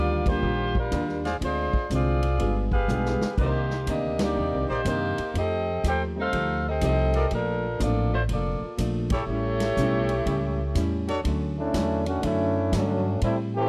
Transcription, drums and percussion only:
0.26 kick, ride
0.75 kick
0.92 kick, hi-hat pedal, ride
1.09 snare
1.25 snare, ride
1.41 kick, ride
1.73 kick
1.90 kick, hi-hat pedal, ride
2.23 ride
2.39 kick, ride
2.72 kick
2.89 hi-hat pedal
3.06 snare
3.21 snare
3.38 kick, crash
3.70 snare
3.87 kick, hi-hat pedal, ride
4.19 snare, ride
4.85 kick, hi-hat pedal, ride
5.18 ride
5.35 kick, ride
5.84 kick, hi-hat pedal, ride
6.33 kick, ride
6.81 kick, hi-hat pedal, ride
7.14 ride
7.31 kick, ride
7.80 kick, hi-hat pedal, ride
8.29 kick, ride
8.78 kick, hi-hat pedal, ride
9.10 kick, ride
9.60 snare, ride
9.77 kick, hi-hat pedal
10.09 ride
10.26 kick, ride
10.75 kick, hi-hat pedal, ride
11.08 ride
11.25 kick, ride
11.74 kick, snare, hi-hat pedal, ride
12.06 ride
12.23 kick, ride
12.73 kick, snare, hi-hat pedal, ride
13.21 kick, ride

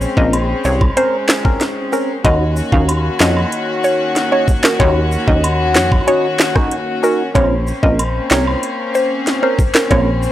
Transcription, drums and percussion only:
0.01 cabasa
0.17 kick
0.33 closed hi-hat, high woodblock
0.64 cabasa
0.81 kick, high woodblock
0.97 closed hi-hat
1.28 snare, clap, cabasa
1.45 kick
1.61 snare, closed hi-hat
1.93 cabasa
2.25 kick, closed hi-hat, high woodblock
2.56 cabasa
2.72 kick
2.88 closed hi-hat, high woodblock
3.20 snare, clap, cabasa
3.37 high woodblock
3.52 closed hi-hat
3.84 cabasa
4.16 snare, closed hi-hat
4.48 kick, cabasa
4.64 snare, clap
4.80 kick, closed hi-hat, high woodblock
5.12 cabasa
5.28 kick
5.44 closed hi-hat, high woodblock
5.75 snare, clap, cabasa
5.92 kick, high woodblock
6.08 closed hi-hat
6.39 snare, clap, cabasa
6.56 kick, cross-stick
6.71 closed hi-hat
7.04 cabasa
7.35 kick, closed hi-hat, high woodblock
7.67 cabasa
7.83 kick
7.99 closed hi-hat, high woodblock
8.30 snare, clap, cabasa
8.47 high woodblock
8.63 closed hi-hat
8.95 cabasa
9.27 snare, closed hi-hat
9.59 kick, cabasa
9.75 snare, clap
9.91 kick, closed hi-hat, high woodblock
10.23 cabasa

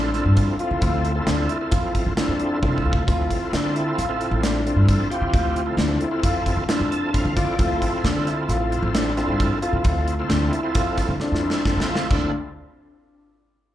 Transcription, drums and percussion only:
0.14 snare, closed hi-hat
0.37 kick, closed hi-hat
0.59 closed hi-hat
0.82 kick, closed hi-hat
1.05 closed hi-hat
1.27 snare, closed hi-hat
1.49 closed hi-hat
1.72 kick, closed hi-hat
1.95 kick, closed hi-hat
2.17 snare, closed hi-hat
2.39 closed hi-hat
2.63 kick
2.78 kick
2.93 kick
3.08 kick, closed hi-hat
3.31 kick, closed hi-hat
3.53 snare, closed hi-hat
3.76 closed hi-hat
3.99 snare, closed hi-hat
4.21 closed hi-hat
4.43 snare, closed hi-hat
4.67 closed hi-hat
4.89 kick, closed hi-hat
5.12 closed hi-hat
5.34 kick, closed hi-hat
5.56 closed hi-hat
5.78 snare, closed hi-hat
6.01 closed hi-hat
6.23 kick, closed hi-hat
6.46 kick, closed hi-hat
6.69 snare, closed hi-hat
6.92 closed hi-hat
7.14 kick, closed hi-hat
7.37 kick, snare, closed hi-hat
7.59 kick, closed hi-hat
7.82 kick, closed hi-hat
8.05 snare, closed hi-hat
8.27 snare, closed hi-hat
8.49 snare, closed hi-hat
8.72 closed hi-hat
8.95 snare, closed hi-hat
9.17 snare, closed hi-hat
9.40 kick, closed hi-hat
9.62 closed hi-hat
9.84 kick, closed hi-hat
10.08 closed hi-hat
10.30 snare, closed hi-hat
10.53 closed hi-hat
10.75 kick, snare, closed hi-hat
10.97 kick, snare, closed hi-hat
11.20 snare
11.35 snare
11.50 snare
11.65 kick, snare
11.80 snare
11.95 snare
12.11 kick, crash

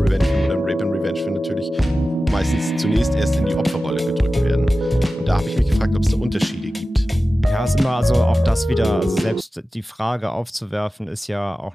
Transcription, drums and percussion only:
0.07 kick, closed hi-hat
0.20 kick, snare, crash
1.79 kick, snare
2.27 kick, snare, crash
2.96 kick, closed hi-hat
3.33 closed hi-hat
3.50 closed hi-hat
3.65 snare, closed hi-hat
3.99 closed hi-hat
4.20 kick, closed hi-hat
4.34 closed hi-hat
4.68 kick, closed hi-hat
4.91 closed hi-hat
5.02 snare, closed hi-hat
5.38 open hi-hat
5.58 kick, closed hi-hat
5.72 kick, closed hi-hat
6.06 kick, closed hi-hat
6.41 snare, closed hi-hat
6.75 closed hi-hat
6.96 kick, closed hi-hat
7.09 closed hi-hat
7.43 kick, closed hi-hat
7.66 closed hi-hat
7.78 snare, closed hi-hat
8.14 closed hi-hat
8.34 closed hi-hat
8.48 kick, closed hi-hat
8.85 closed hi-hat
9.02 closed hi-hat
9.17 snare, closed hi-hat

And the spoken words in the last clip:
Revenge Film oder im Rape and Revenge Film natürlich meistens zunächst erst in die Opferrolle gedrückt werden. Und da habe ich mich gefragt, ob es da Unterschiede gibt. Ja, ist immer also auch das wieder, also selbst die Frage aufzuwerfen, ist ja auch